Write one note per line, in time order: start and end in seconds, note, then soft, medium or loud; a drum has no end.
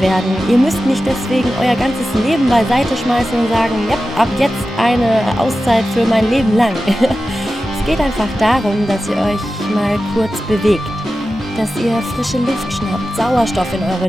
0.01 0.35 G2 medium
0.01 0.22 D3 loud
0.01 1.40 G4 medium
0.01 1.41 A#4 medium
0.01 1.40 D5 medium
0.01 kick loud
0.01 snare loud
0.01 crash loud
0.06 0.19 G3 loud
0.19 0.37 D3 medium
0.19 0.39 G3 medium
0.37 1.05 G2 medium
0.37 0.92 D3 medium
0.37 0.89 G3 loud
0.37 kick loud
0.37 snare loud
0.37 open hi-hat medium
0.72 kick loud
0.72 snare loud
0.72 open hi-hat medium
0.89 1.07 D3 medium
0.89 1.09 G3 medium
1.06 1.42 G2 medium
1.06 1.28 D3 loud
1.06 1.24 G3 loud
1.06 kick loud
1.06 snare loud
1.06 open hi-hat medium
1.25 1.43 G3 medium
1.29 1.40 D3 medium
1.41 1.76 C3 medium
1.41 1.64 G3 loud
1.41 1.59 C4 loud
1.41 2.81 G4 medium
1.41 2.82 C5 medium
1.41 2.82 D#5 loud
1.41 kick loud
1.41 snare loud
1.41 open hi-hat medium
1.61 1.79 G3 medium
1.61 1.80 C4 medium
1.77 2.46 C3 medium
1.77 2.34 G3 medium
1.77 kick loud
1.77 snare loud
1.77 open hi-hat medium
1.81 2.29 C4 medium
2.14 kick loud
2.14 snare loud
2.14 open hi-hat medium
2.30 2.49 G3 medium
2.30 2.49 C4 medium
2.47 2.82 C3 loud
2.47 2.69 G3 loud
2.47 2.66 C4 loud
2.47 kick loud
2.47 snare loud
2.47 open hi-hat medium
2.67 2.84 G3 medium
2.67 2.84 C4 medium
2.83 3.19 D#3 medium
2.83 3.05 A#3 loud
2.83 3.01 D#4 loud
2.83 4.23 G4 medium
2.83 4.23 A#4 medium
2.83 4.22 D#5 medium
2.83 kick loud
2.83 snare loud
2.83 crash loud
3.02 3.23 D#4 medium
3.06 3.21 A#3 medium
3.18 3.88 D#3 medium
3.18 kick loud
3.18 snare loud
3.18 open hi-hat medium
3.22 3.75 A#3 medium
3.22 3.71 D#4 medium
3.53 kick loud
3.53 snare loud
3.53 open hi-hat medium
3.72 3.92 D#4 medium
3.76 3.90 A#3 medium
3.89 4.24 D#3 medium
3.89 4.09 A#3 loud
3.89 4.06 D#4 loud
3.89 kick loud
3.89 snare loud
3.89 open hi-hat medium
4.07 4.26 A#3 medium
4.07 4.24 D#4 medium
4.25 4.59 C3 medium
4.25 4.44 G3 loud
4.25 4.41 C4 loud
4.25 5.64 G4 medium
4.25 5.64 C5 medium
4.25 5.45 D#5 loud
4.25 kick loud
4.25 snare medium
4.42 4.61 G3 medium
4.42 4.62 C4 medium
4.42 snare medium
4.60 5.30 C3 medium
4.60 5.15 G3 medium
4.60 5.12 C4 medium
4.60 kick loud
4.79 high tom medium
4.95 kick loud
4.95 mid tom loud
5.13 5.32 G3 medium
5.13 5.33 C4 medium
5.13 5.30 G5 medium
5.29 5.66 C3 medium
5.29 5.51 G3 loud
5.29 5.47 F5 medium
5.29 kick loud
5.29 floor tom loud
5.34 5.48 C4 loud
5.46 5.66 C4 medium
5.46 5.64 D#5 medium
5.50 5.67 G3 medium
5.50 floor tom medium
5.65 6.20 C3 medium
5.65 6.21 G3 loud
5.65 6.71 G4 medium
5.65 6.70 C5 medium
5.65 6.71 G5 medium
5.65 kick loud
5.65 crash loud
5.69 6.21 C4 loud
6.03 snare loud
6.03 open hi-hat medium
6.20 6.38 A#3 medium
6.20 6.39 F4 medium
6.20 6.39 A#4 medium
6.20 kick loud
6.38 6.53 C3 medium
6.38 6.53 G3 medium
6.38 kick loud
6.38 open hi-hat medium
6.70 7.08 F4 medium
6.70 7.06 C5 medium
6.70 7.09 F5 medium
6.74 7.10 F3 loud
6.74 7.10 C4 medium
6.74 7.10 F4 loud
6.74 snare loud
6.74 open hi-hat medium
7.07 7.27 D#3 medium
7.07 8.49 G4 medium
7.07 8.49 C5 medium
7.07 8.11 G5 medium
7.07 kick loud
7.07 open hi-hat medium
7.12 7.28 A#3 loud
7.12 7.29 D#4 loud
7.27 7.45 C3 medium
7.27 7.46 G3 loud
7.27 7.46 C4 medium
7.27 kick loud
7.46 7.63 F#3 medium
7.46 7.63 C#4 loud
7.46 7.63 F#4 loud
7.46 snare loud
7.46 open hi-hat medium
7.63 7.81 G3 medium
7.63 7.82 D4 medium
7.63 7.82 G4 loud
7.63 kick loud
7.80 7.99 C3 medium
7.80 8.00 G3 medium
7.80 7.99 C4 loud
7.80 kick loud
7.80 open hi-hat medium
8.00 8.17 F3 medium
8.00 8.17 C4 loud
8.00 8.17 F4 medium
8.00 8.16 C6 medium
8.12 8.48 G5 medium
8.12 open hi-hat medium
8.17 8.35 C3 medium
8.17 8.35 G3 loud
8.17 8.35 C4 loud
8.17 snare loud
8.34 8.53 A#2 loud
8.34 8.53 F3 medium
8.34 8.53 A#3 loud
8.34 kick loud
8.52 8.70 G2 medium
8.52 8.70 D3 medium
8.52 8.71 G3 loud
8.52 kick loud
8.52 open hi-hat medium
8.56 9.10 G5 loud
8.72 8.87 G2 medium
8.72 8.88 D3 medium
8.87 9.05 G2 medium
8.87 9.05 D3 medium
8.87 snare loud
8.87 open hi-hat medium
9.06 9.23 G2 medium
9.06 9.23 D3 medium
9.06 9.24 G3 medium
9.06 9.43 D5 medium
9.24 9.41 G2 medium
9.24 9.41 D3 medium
9.24 kick loud
9.24 open hi-hat medium
9.42 9.58 G2 medium
9.42 9.58 D3 medium
9.42 9.61 C5 medium
9.42 kick medium
9.59 9.76 G2 medium
9.59 9.77 D3 loud
9.59 9.77 G3 medium
9.59 9.80 D5 medium
9.59 snare loud
9.59 open hi-hat medium
9.78 9.94 G2 medium
9.78 9.94 D3 medium
9.78 9.98 D5 medium
9.87 kick medium
9.95 10.12 G2 medium
9.95 10.13 D3 loud
9.95 10.13 G3 loud
9.95 kick medium
9.95 open hi-hat soft
9.99 10.31 A#4 medium
10.14 10.30 G2 medium
10.14 10.31 D3 medium
10.32 10.48 G2 medium
10.32 10.49 D3 medium
10.32 10.50 C5 medium
10.32 snare loud
10.32 open hi-hat soft
10.50 10.67 G2 medium
10.50 10.67 D3 medium
10.50 10.68 G3 medium
10.50 10.67 D5 medium
10.50 kick medium
10.67 10.84 G2 medium
10.67 10.84 D3 medium
10.67 11.01 D5 medium
10.67 kick loud
10.67 open hi-hat soft
10.86 11.02 G2 medium
10.86 11.02 D3 medium
10.86 kick medium
11.04 11.21 D3 medium
11.04 11.21 A3 medium
11.04 11.22 D4 loud
11.04 snare loud
11.04 open hi-hat soft
11.22 11.38 D3 medium
11.22 11.38 A3 medium
11.31 kick medium
11.39 11.56 G2 medium
11.39 11.56 D3 medium
11.39 11.57 G3 medium
11.39 11.96 G5 loud
11.39 kick medium
11.39 open hi-hat medium
11.59 11.74 G2 medium
11.59 11.75 D3 medium
11.75 11.92 G2 medium
11.75 11.93 D3 medium
11.75 snare loud
11.75 open hi-hat soft
11.93 12.10 G2 medium
11.93 12.11 D3 medium
11.93 12.11 G3 loud
11.93 12.24 D5 loud
12.09 12.28 G2 medium
12.09 12.28 D3 medium
12.09 kick loud
12.09 open hi-hat medium
12.24 12.43 C5 medium
12.24 kick medium
12.29 12.45 G2 medium
12.29 12.45 D3 medium
12.44 12.63 G2 medium
12.44 12.64 D3 medium
12.44 12.64 G3 loud
12.44 12.61 D5 medium
12.44 snare loud
12.44 open hi-hat soft
12.62 12.80 G2 medium
12.62 12.81 D3 medium
12.62 12.80 D5 medium
12.73 kick medium
12.81 12.99 G2 medium
12.81 12.99 D3 medium
12.81 13.00 G3 loud
12.81 13.19 D5 medium
12.81 kick medium
12.81 open hi-hat soft
13.00 13.17 G2 medium
13.00 13.17 D3 medium
13.17 13.35 G2 medium
13.17 13.35 D3 medium
13.17 13.36 F5 medium
13.17 snare loud
13.17 open hi-hat soft
13.36 13.54 G2 medium
13.36 13.54 D3 medium
13.36 13.54 G3 medium
13.36 13.54 G5 medium
13.36 kick medium
13.54 13.72 C3 medium
13.54 13.72 G3 medium
13.54 13.72 C4 medium
13.54 13.88 G5 medium
13.54 kick loud
13.54 open hi-hat soft
13.72 13.89 C3 medium
13.72 13.89 G3 medium
13.72 kick medium
13.89 14.05 F2 medium
13.89 14.05 C3 medium
13.89 14.05 F3 medium
13.89 snare loud
13.89 open hi-hat soft